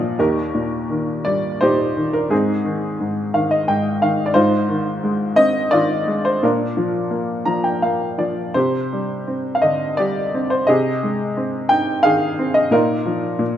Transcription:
0.00 0.21 A#2 medium
0.00 0.21 F3 soft
0.00 0.16 D5 soft
0.00 0.21 D#5 medium
0.00 0.21 F5 medium
0.00 0.21 G5 medium
0.00 0.21 G#5 medium
0.19 2.27 D#2 medium
0.19 1.22 D#4 soft
0.19 1.22 G4 soft
0.19 1.23 A#4 medium
0.54 1.60 A#2 soft
0.90 1.95 D#3 soft
1.25 2.28 G3 soft
1.25 1.62 D5 medium
1.61 2.29 A#2 soft
1.61 2.28 D#4 medium
1.61 2.28 G4 soft
1.61 2.10 C5 medium
1.96 2.30 D#3 soft
2.13 2.32 A#4 medium
2.30 2.99 G#2 medium
2.30 3.30 C4 soft
2.30 3.30 D#4 soft
2.30 3.29 G#4 medium
2.65 3.32 D#3 soft
3.00 3.66 G#2 soft
3.34 4.00 D#3 soft
3.34 3.50 F5 medium
3.51 3.66 D#5 medium
3.68 4.33 G#2 soft
3.68 3.99 G5 medium
4.02 4.34 D#3 soft
4.02 4.33 F5 medium
4.26 4.34 D5 medium
4.34 6.39 G#2 medium
4.34 5.33 D#4 medium
4.34 5.33 F4 medium
4.34 5.33 C5 medium
4.69 5.70 D#3 soft
5.04 6.06 G#3 soft
5.36 6.39 C4 medium
5.36 5.73 D#5 loud
5.71 6.40 D#3 soft
5.71 6.39 F4 medium
5.71 6.21 D5 medium
6.07 6.41 G#3 soft
6.25 6.43 C5 medium
6.43 8.51 A#2 medium
6.43 7.44 D4 soft
6.43 7.44 F4 soft
6.43 7.43 A#4 medium
6.77 7.44 F3 soft
7.11 7.81 A#3 soft
7.45 8.17 F3 soft
7.45 7.63 A#5 medium
7.64 7.81 G5 medium
7.82 8.53 A#3 soft
7.82 8.16 F5 medium
8.18 8.54 F3 soft
8.18 8.53 D5 soft
8.54 10.64 C3 medium
8.54 9.59 G4 soft
8.54 9.58 C5 medium
8.93 9.97 G3 soft
9.27 10.33 C4 soft
9.55 9.62 F5 medium
9.62 10.64 D3 soft
9.62 9.99 D#5 medium
9.97 10.66 G3 soft
9.97 10.64 G4 soft
9.97 10.52 D5 medium
10.34 10.67 C4 soft
10.50 10.68 C5 medium
10.67 12.69 C3 medium
10.67 11.67 G4 medium
10.67 11.67 G#4 medium
10.67 11.66 D#5 medium
11.03 12.35 G#3 soft
11.37 12.37 C4 soft
11.69 12.70 D#4 soft
11.69 12.05 G5 medium
12.03 12.70 D#3 soft
12.03 12.69 G#4 medium
12.03 12.51 F5 medium
12.39 12.72 C4 soft
12.54 12.71 D#5 medium
12.71 13.37 A#2 medium
12.71 13.58 D#4 medium
12.71 13.58 F4 medium
12.71 13.58 A#4 medium
13.06 13.39 F3 soft
13.39 13.58 A#2 medium

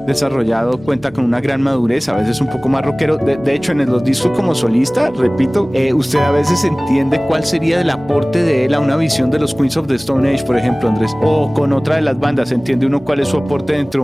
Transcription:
0.00 0.10 A3 soft
0.00 0.10 F#5 medium
0.08 2.11 D2 medium
0.08 1.42 F#4 soft
0.08 1.43 A4 soft
0.08 1.42 D5 medium
0.25 0.58 D3 soft
0.43 1.45 F#3 soft
0.60 0.93 D3 soft
0.77 1.11 A2 soft
0.95 1.29 D3 soft
1.12 1.80 A2 medium
1.30 1.63 D3 soft
1.46 2.13 F#3 soft
1.65 1.99 D3 soft
1.82 2.15 A2 soft
2.00 2.16 D3 soft
2.13 4.18 D1 medium
2.13 4.18 D2 medium
2.13 3.15 A4 medium
2.13 2.46 F#5 medium
2.33 2.67 D3 soft
2.48 3.54 F#3 soft
2.48 2.74 F#5 medium
2.68 3.02 D3 soft
2.75 2.83 F#5 medium
2.83 3.19 A2 soft
2.83 3.19 E5 medium
3.03 3.37 D3 soft
3.19 4.18 A1 medium
3.19 3.87 A2 medium
3.19 4.18 E4 medium
3.19 4.18 F#4 medium
3.19 3.90 C#5 medium
3.38 3.71 D3 medium
3.56 4.20 F#3 medium
3.72 4.03 D3 soft
3.87 4.21 A2 medium
3.87 4.22 D5 medium
4.05 4.21 D3 medium
4.20 6.15 B1 medium
4.20 4.37 B2 medium
4.20 5.17 D4 medium
4.20 5.17 F#4 medium
4.20 4.55 B4 loud
4.39 4.71 B2 medium
4.53 4.87 F#3 medium
4.53 4.88 A4 medium
4.72 5.02 B2 medium
4.86 5.20 F#3 medium
4.86 5.17 B4 medium
5.03 5.35 B2 medium
5.19 6.14 F#2 medium
5.19 5.51 F#3 medium
5.19 6.14 D4 medium
5.19 6.14 F#4 medium
5.19 5.89 B4 medium
5.37 5.66 B2 medium
5.53 5.83 F#3 medium
5.68 6.00 B2 medium
5.85 6.16 F#3 medium
6.02 6.17 B2 medium
6.15 8.08 F#1 medium
6.15 8.08 F#2 medium
6.15 7.11 F#5 medium
6.15 6.45 B5 loud
6.34 6.64 A3 medium
6.47 7.44 C#4 medium
6.47 6.82 B5 loud
6.66 6.95 A3 medium
6.78 7.10 C#3 medium
6.78 7.10 A5 loud
6.97 7.28 A3 medium
7.12 8.07 C#2 medium
7.12 7.77 C#3 medium
7.12 8.08 A4 medium
7.12 8.08 C#5 medium
7.12 7.80 E5 medium
7.29 7.61 A3 medium
7.46 8.10 C#4 medium
7.62 7.93 A3 medium
7.76 8.11 C#3 medium
7.76 8.12 F#5 medium
7.94 8.11 A3 medium
8.10 10.12 A1 medium
8.10 10.12 A2 medium
8.10 9.09 A4 medium
8.10 8.42 D5 loud
8.28 8.60 A3 soft
8.42 9.46 C#4 soft
8.42 8.78 C#5 medium
8.61 8.94 A3 medium
8.77 9.11 E3 soft
8.77 9.10 E5 medium
8.95 9.28 A3 soft
9.11 10.13 E2 medium
9.11 9.80 E3 medium
9.11 10.12 A4 medium
9.11 10.13 C#5 medium
9.11 9.86 E5 medium
9.29 9.62 A3 soft
9.47 10.15 C#4 soft
9.63 9.98 A3 soft
9.81 10.16 E3 soft
10.00 10.17 A3 soft
10.16 12.17 D1 medium
10.16 12.17 D2 medium
10.16 11.16 F#4 medium
10.16 11.16 A4 medium
10.16 10.34 D5 medium
10.34 10.68 D3 soft
10.34 10.50 E5 medium
10.51 11.54 F#3 medium
10.51 10.70 F#5 medium
10.69 11.04 D3 soft
10.69 10.87 G5 medium
10.86 11.20 A2 medium
10.86 11.03 A5 medium
11.04 11.37 D3 medium
11.04 11.19 B5 medium
11.22 12.18 A1 medium
11.22 11.87 A2 medium
11.22 13.19 E5 medium
11.22 13.18 F#5 medium
11.22 13.28 A5 medium
11.39 11.71 D3 soft
11.56 12.20 F#3 medium
11.73 12.04 D3 soft
11.88 12.20 A2 soft
12.05 12.21 D3 medium
12.22 13.92 B1 medium
12.22 13.92 B2 medium
12.40 12.72 D4 soft
12.57 12.88 F#3 medium
12.74 13.04 D4 medium
12.89 13.20 F#3 medium
13.05 13.37 D4 medium
13.21 13.92 F#2 medium
13.21 13.54 F#3 medium
13.21 13.92 F#4 medium
13.21 13.92 B4 medium
13.21 13.91 D5 medium
13.39 13.70 D4 medium
13.55 13.86 F#3 medium
13.71 13.92 D4 medium
13.87 13.92 F#3 medium

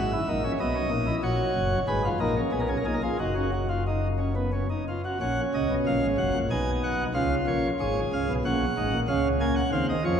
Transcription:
0.00 0.17 G#1 medium
0.00 0.17 G#2 medium
0.00 0.11 F#4 medium
0.00 0.52 E5 medium
0.13 0.27 E4 medium
0.29 0.49 A#1 medium
0.29 0.49 A#2 medium
0.29 0.42 D#4 medium
0.44 0.58 C#4 medium
0.60 0.80 B1 medium
0.60 0.80 B2 medium
0.60 0.74 B3 medium
0.60 1.15 D#5 medium
0.75 0.90 C#4 medium
0.91 1.12 A#1 medium
0.91 1.11 A#2 medium
0.91 1.05 D#4 medium
1.06 1.21 E4 medium
1.23 1.44 A#1 medium
1.23 1.44 A#2 medium
1.23 1.79 F#4 medium
1.23 1.79 C#5 medium
1.55 1.76 F#1 medium
1.55 1.76 F#2 medium
1.88 2.08 G#1 medium
1.88 2.09 G#2 medium
1.88 2.02 G#4 medium
1.88 2.08 B4 medium
2.05 2.19 F4 medium
2.20 2.41 A#1 medium
2.20 2.41 A#2 medium
2.20 2.34 D#4 medium
2.20 2.41 A#4 medium
2.37 2.51 C#4 medium
2.52 2.73 B1 medium
2.52 2.73 B2 medium
2.52 2.67 B3 medium
2.52 2.61 G#4 medium
2.60 2.69 A#4 soft
2.69 2.83 C#4 medium
2.69 2.77 G#4 soft
2.78 2.86 A#4 soft
2.85 3.07 A#1 medium
2.85 3.06 A#2 medium
2.85 3.00 D#4 medium
2.85 2.94 G#4 soft
2.94 3.02 A#4 medium
3.02 3.17 F4 medium
3.02 3.17 G#4 medium
3.19 4.63 F#1 medium
3.19 4.63 F#2 medium
3.19 3.34 D#4 medium
3.19 3.51 F#4 medium
3.36 3.50 C#4 medium
3.53 3.67 F#4 medium
3.69 3.84 F4 medium
3.87 4.08 D#4 medium
4.19 4.34 C#4 medium
4.35 4.50 B3 soft
4.53 4.67 C#4 medium
4.70 4.84 D#4 soft
4.88 5.02 F4 medium
5.05 5.18 F#4 soft
5.20 5.41 A#1 medium
5.20 5.40 A#2 medium
5.20 6.33 C#4 medium
5.20 5.41 F#5 medium
5.54 5.68 C#2 medium
5.54 5.68 C#3 medium
5.54 5.74 D#5 medium
5.70 5.84 B1 medium
5.70 5.84 B2 medium
5.87 6.00 A#1 medium
5.87 6.00 A#2 medium
5.87 6.06 F5 medium
6.02 6.16 G#1 soft
6.02 6.16 G#2 medium
6.18 6.32 F#1 medium
6.18 6.32 F#2 medium
6.18 6.38 F#5 medium
6.34 6.48 A#1 medium
6.34 6.48 A#2 medium
6.51 7.06 B1 medium
6.51 7.06 B2 medium
6.51 7.06 D#4 medium
6.51 6.71 G#5 medium
6.84 7.03 F#5 medium
7.14 7.35 C#2 medium
7.14 7.35 C#3 medium
7.14 7.70 F4 medium
7.14 7.35 F5 medium
7.47 7.67 A#1 medium
7.47 7.67 A#2 medium
7.47 7.67 C#5 medium
7.80 8.00 G#1 medium
7.80 8.00 G#2 medium
7.80 8.35 G#4 medium
7.80 8.00 C#5 medium
8.13 8.27 C#2 medium
8.13 8.26 C#3 medium
8.13 8.33 F5 medium
8.29 8.42 B1 medium
8.29 8.42 B2 medium
8.45 8.65 A#1 medium
8.45 8.64 A#2 medium
8.45 8.64 C#4 medium
8.45 9.00 F#5 medium
8.77 8.91 G#1 medium
8.77 8.91 G#2 medium
8.77 8.97 D#4 medium
8.93 9.06 A#1 medium
8.93 9.07 A#2 medium
9.08 9.63 C#2 medium
9.08 9.64 C#3 medium
9.08 9.28 C#4 medium
9.08 9.28 F5 medium
9.41 9.60 A#3 medium
9.41 9.54 G#5 medium
9.56 9.70 F#5 medium
9.72 9.92 D#2 medium
9.72 9.92 D#3 medium
9.72 9.92 C4 medium
9.72 9.86 F5 medium
9.89 10.03 D#5 medium
10.05 10.19 F2 medium
10.05 10.19 F3 medium
10.05 10.19 C#4 medium
10.05 10.19 C#5 medium

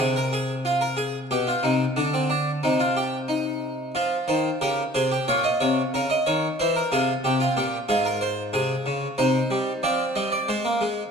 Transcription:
0.00 1.26 C3 medium
0.00 0.15 G#4 medium
0.16 0.32 A#4 medium
0.33 0.53 G#4 medium
0.65 0.81 F4 medium
0.81 0.97 A#4 medium
0.97 1.17 G#4 medium
1.31 1.51 B2 medium
1.31 1.47 G4 medium
1.47 1.63 F4 medium
1.63 1.83 C3 medium
1.63 1.84 D#4 medium
1.96 2.60 D3 medium
1.96 2.12 D4 medium
2.14 2.29 C4 medium
2.30 2.50 D4 medium
2.63 3.91 C3 medium
2.63 2.79 D#4 medium
2.80 2.95 F4 medium
2.97 3.16 G4 medium
3.28 3.92 D#4 medium
3.95 4.15 F3 medium
3.95 4.59 F4 medium
4.28 4.48 D#3 medium
4.28 4.48 C5 medium
4.61 4.82 C#3 medium
4.61 4.82 G4 medium
4.61 4.81 A#4 medium
4.94 5.15 C3 medium
4.94 5.10 G#4 medium
4.94 5.15 C5 medium
5.12 5.27 G4 medium
5.28 5.48 A#2 medium
5.28 6.55 F4 medium
5.28 5.43 C#5 medium
5.44 5.59 D#5 medium
5.60 5.81 C3 medium
5.60 5.80 C#5 medium
5.94 6.14 C#3 medium
5.94 6.09 A#4 medium
6.10 6.25 D#5 medium
6.26 6.46 D#3 medium
6.26 6.46 C#5 medium
6.60 6.79 E3 medium
6.60 6.79 E4 medium
6.60 6.75 C5 medium
6.76 6.91 A#4 medium
6.92 7.12 C3 medium
6.92 7.12 F4 medium
6.92 7.12 G#4 medium
7.24 7.44 C3 medium
7.24 7.56 G4 medium
7.40 7.56 F4 medium
7.57 7.77 A#2 medium
7.57 7.77 G4 medium
7.89 8.52 G#2 medium
7.89 9.14 F4 medium
7.89 8.04 G#4 medium
8.05 8.21 A#4 medium
8.21 8.41 C5 medium
8.53 8.73 C3 medium
8.53 9.16 G#4 medium
8.86 9.06 C#3 medium
9.18 9.38 C3 medium
9.18 9.81 D#4 medium
9.18 9.81 C5 medium
9.51 9.71 G3 medium
9.83 10.04 F3 medium
9.83 11.10 C4 medium
9.83 10.03 D5 medium
10.15 10.36 G3 medium
10.15 10.32 D#5 medium
10.32 10.48 D5 medium
10.48 10.65 G#3 medium
10.48 11.11 C5 medium
10.65 10.81 A#3 medium
10.81 11.01 G#3 medium

